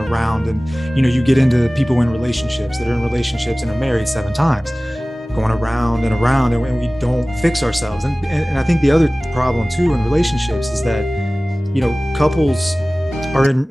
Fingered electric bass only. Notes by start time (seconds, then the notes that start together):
0.07 D#2
2.35 C2
5.29 A#1
7.91 F1
8.57 C2
9.21 F1
9.86 A#1
10.52 C2
11.17 G2
11.81 C2
12.47 F2
13.11 A#1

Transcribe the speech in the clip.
around. And, you know, you get into people in relationships that are in relationships and are married seven times going around and around and, and we don't fix ourselves. And, and, and I think the other problem too in relationships is that, you know, couples are in,